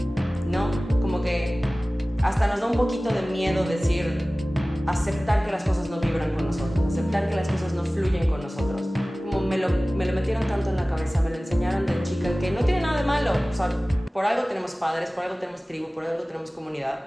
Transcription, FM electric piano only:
Already playing: A#3 D4 F4 C5
0.53 A#3 D4 F4 C5
0.89 A#3 D4 A4 C5
2.73 A#3 D4 A4 C5
3.46 F3 D4 E4 C5
3.82 F3 D4 E4 C5
5.66 F3 D4 E4 C5
6.39 F3 D4 E4 C5
6.75 G3 D4 E4 A#4
8.58 G3 D4 E4 A#4
9.31 G3 D4 E4 A#4
9.66 A#3 D4 F4 C5
11.51 A#3 D4 F4 C5
12.24 A#3 D4 F4 C5
12.59 A#3 D4 A4 C5

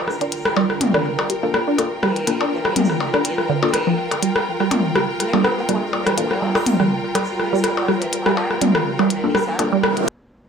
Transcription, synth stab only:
1.43 A#3 D4 F4 A4
1.79 A#3 D4 F4 A4
2.27 A#3 D4 F4 A4
3.63 A#3 D4 F4 A4
5.33 A#3 D4 F4 A4
5.69 A#3 D4 F4 A4
6.18 A#3 D4 F4 A4
9.24 A#3 D4 F4 A4
9.59 A#3 D4 F4 A4

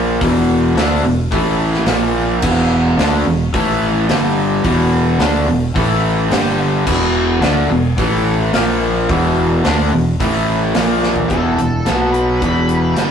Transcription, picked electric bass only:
Already playing: A#1
0.21 E1
0.75 D2
1.03 E1
1.32 A1
1.87 A#1
2.43 E1
2.97 D2
3.25 E1
3.54 A1
4.09 G1
4.64 E1
5.19 D2
5.48 E1
5.76 A1
6.31 G1
6.87 E1
7.41 D2
7.69 E1
7.98 A1
8.54 A#1
9.09 E1
9.65 D2
9.93 E1
10.20 A1
10.75 A#1
11.31 E1
11.59 E1
11.87 B1
12.42 E1
12.97 G1

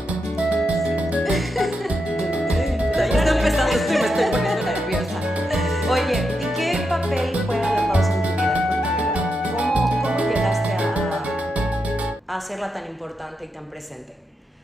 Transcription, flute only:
0.37 E5
1.12 C#5
1.29 D5
1.57 F#5
1.88 E5
2.78 E5
3.08 C#5
3.53 D5
3.99 E5
4.31 D#5
4.60 B4
4.92 D#5
5.22 C#5
5.53 B4
5.97 C#5
6.42 D5
6.67 D5
6.73 C#5
7.35 B4
7.62 G#5
7.94 E5
8.37 F#5
8.83 A5
9.14 F#5
9.53 A5
9.58 G#5
10.05 E5
10.79 C#5
10.95 D5
11.11 D5
11.25 C#5

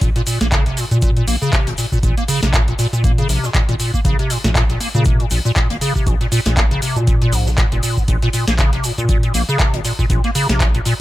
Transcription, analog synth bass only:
0.01 A#1
0.41 A#1
0.91 A#2
1.27 A#1
1.67 G#1
2.03 A#1
2.43 A#1
2.93 A#2
3.29 A#1
3.69 G#1
4.05 A#1
4.44 A#1
4.95 A#2
5.31 A#1
5.70 G#1
6.06 A#1
6.46 A#1
6.96 A#2
7.32 A#1
7.72 F1
8.08 A#1
8.48 A#1
8.98 A#2
9.34 A#1
9.74 G#1
10.10 A#1
10.49 A#1

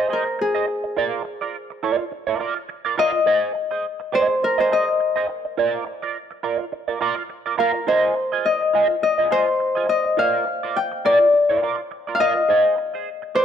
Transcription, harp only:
Already playing: C5 D#5
0.13 A#4
0.41 G#4
2.99 D#5
4.15 C5
4.44 A#4
4.60 C5
4.73 D#5
7.60 A#4
7.88 C5
8.46 D#5
9.03 D#5
9.32 C5
9.89 D#5
10.19 F5
10.76 G5
11.06 D5
12.15 F5
12.20 D#5
13.35 C5

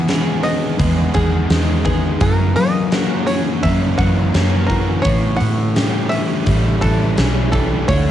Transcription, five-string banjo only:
Already playing: E5
0.43 D#5
1.14 G#4
1.85 G#4
2.21 A#4
2.56 D#5
3.27 C#5
3.63 E5
3.98 F#5
4.67 A#4
5.02 C#5
5.36 F#5
6.09 E5
6.81 A4
7.52 A4
7.88 C#5

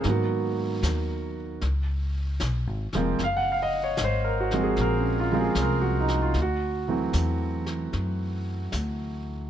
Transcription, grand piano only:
0.05 D#3 F#3 A#3 B3
0.10 F#4
2.95 F3 G#3 A#3 C4
3.24 F5
3.37 F#5
3.52 F5
3.63 D#5
3.84 C#5
4.04 C5
4.24 A#4
4.40 F#4
4.53 F3 G#3 A#3 C4
4.64 G#4
4.81 A#4
5.00 C#4
5.20 F4
5.32 F3 G#3 A#3 C4
5.41 G#4
5.62 A#4
5.81 F#4
6.01 D#4
6.22 F4
6.42 F#4
6.88 E3 F#3 A3 C4

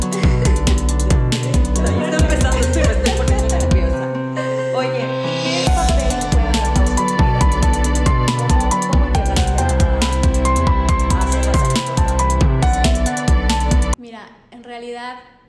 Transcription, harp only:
Already playing: D3 B3 D4
0.02 F#3
0.24 B3
0.45 D3
0.67 B3
0.89 D4
1.10 D4
1.32 D3
1.54 B3
1.75 F#3
1.97 B3
2.19 C3
2.41 C4
2.63 C5
2.84 C5
3.06 C3
3.28 C4
3.50 E3
3.72 C4
3.93 C3
4.15 C4
4.37 C5
4.58 C5
4.80 C3
5.02 C4
5.23 E3
5.45 C4
5.67 D3
5.89 B3
6.10 D4
6.32 D4
6.54 D3
6.75 B3
6.97 F#3
7.19 B3
7.41 D3
7.63 B3
7.85 D4
8.06 D4
8.28 D3
8.50 B3
8.71 F#3
8.93 B3
9.15 C3
9.37 C4
9.58 C5
9.80 C5
10.02 C3
10.23 C4
10.45 E3
10.67 C4
10.88 C3
11.10 C4
11.32 C5
11.54 C5
11.76 C3
11.97 C4
12.19 E3
12.41 C4
12.62 D3
12.85 B3
13.06 D4
13.28 D4
13.50 D3
13.71 B3

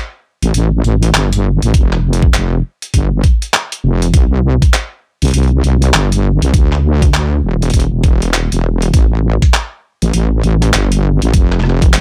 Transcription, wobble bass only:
0.42 A1
0.54 A1
0.84 A1
1.14 G1
1.63 A1
1.74 F1
2.94 G1
3.84 F1
4.14 C2
5.22 C2
5.34 C2
5.64 C2
5.94 G1
6.42 C2
6.54 D2
7.44 E1
7.74 E1
7.92 E1
8.52 E1
8.94 A1
10.02 A1
10.14 A1
10.44 A1
10.74 G1
11.22 A1
11.34 F1

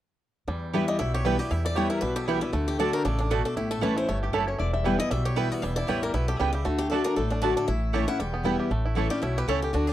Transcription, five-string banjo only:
0.48 G3
0.74 G4
0.88 G3
1.00 E4
1.14 G4
1.25 G3
1.40 G4
1.51 E4
1.65 G3
1.75 G4
1.90 E4
2.02 G3
2.16 G4
2.28 E4
2.42 G3
2.53 A3
2.80 D4
2.94 A3
3.05 D4
3.20 D4
3.31 A3
3.46 D4
3.57 E4
3.71 A3
3.83 E3
3.97 E4
4.09 A3
4.23 G4
4.34 E4
4.47 C#4
4.59 E4
4.73 G3
4.84 E3
4.99 E4
5.11 G3
5.25 G4
5.37 E4
5.52 B3
5.63 G3
5.77 E4
5.89 G4
6.03 G3
6.14 E4
6.28 G4
6.39 G3
6.55 G4
6.65 A3
6.91 D4
7.06 D4
7.17 A3
7.32 D4
7.42 D4
7.57 D4
7.68 E4
7.94 G4
8.08 E4
8.20 G3
8.34 B3
8.45 E4
8.60 G4
8.71 A3
8.85 E4
8.97 A3
9.11 G4
9.23 E4
9.38 G4
9.49 C#4
9.64 G4
9.75 D4
9.89 D4

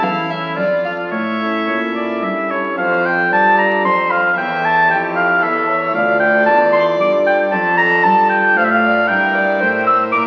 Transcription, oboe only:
Already playing: E4
0.57 F4
1.11 C#5
1.66 C#5
1.95 D5
2.23 E5
2.51 C#5
2.78 F5
3.06 G5
3.33 A5
3.58 A#5
3.85 C6
4.11 F5
4.38 G5
4.65 A5
4.91 G5
5.16 F5
5.43 E5
5.95 F5
6.20 G5
6.46 A5
6.73 C6
7.01 D6
7.26 G5
7.52 A5
7.77 A#5
8.03 A5
8.29 G5
8.57 F5
8.64 E5
8.71 F5
9.08 G5
9.87 E6
10.12 D6

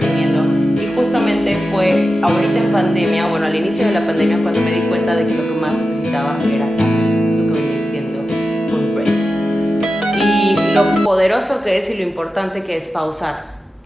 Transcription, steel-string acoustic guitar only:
0.01 C#3 E3 G#3 C#4 E4
0.76 E3 G#3 C#4 E4
1.15 G#3 C#4 E4
1.51 E3 G#3 C#4 E4
1.88 G#3 C#4 E4
2.27 C#3 E3 G#3 C#4 E4
3.03 E3 G#3 C#4 E4
3.77 E3 G#3 C#4 E4
4.16 G#3 C#4 E4
4.54 A2 E3 A3 B3 E4
5.28 E3 A3 B3 E4
5.67 A3 B3 E4
6.04 E3 A3 B3 E4
6.40 B3 E4
6.44 A3
6.78 A2 E3 A3 B3 E4
7.54 E3 A3 B3 E4
8.29 E3 A3 B3 E4
8.68 A3 B3 E4
9.05 C#3 E3 G#3 C#4 E4
9.80 E3 G#3 C#4 E4
10.18 G#3 C#4 E4
10.55 E3 G#3 C#4 E4
10.92 G#3 C#4 E4

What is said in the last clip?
viniendo. Y justamente fue ahorita en pandemia, bueno, al inicio de la pandemia, cuando me di cuenta de que lo que más necesitaba era darme lo que venía siendo un break. Y lo poderoso que es y lo importante que es pausar